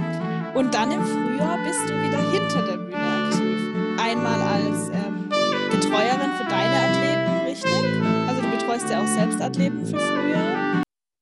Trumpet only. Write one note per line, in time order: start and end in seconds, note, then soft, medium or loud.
0.00 0.22 E4 medium
0.21 0.43 F#4 medium
0.41 0.51 E4 medium
0.52 0.59 E4 medium
0.57 1.00 D4 medium
0.99 1.38 A4 medium
1.39 1.79 B4 medium
1.78 2.18 A4 medium
2.17 2.76 D5 medium
2.93 3.35 D4 medium
3.33 3.72 A4 medium
3.73 4.14 A4 medium
4.13 4.93 D4 medium
5.32 5.55 D5 loud
5.53 5.69 B4 medium
5.69 5.89 A4 medium
5.90 6.08 G4 medium
6.09 6.48 F#4 medium
6.47 7.45 E4 loud
7.64 7.86 C5 loud
7.84 8.00 B4 medium
8.00 8.41 A4 loud
8.40 8.72 G4 medium
8.74 8.82 G4 medium
8.80 9.39 F#4 medium
9.95 10.18 D5 medium
10.16 10.37 B4 medium
10.36 10.57 A4 medium
10.55 10.75 G4 medium
10.74 10.83 F#4 medium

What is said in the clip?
Und dann im Frühjahr bist du wieder hinter der Bühne aktiv. Einmal als ähm, Betreuerin für deine Athleten, richtig? Also du betreust ja auch selbst Athleten für Frühjahr.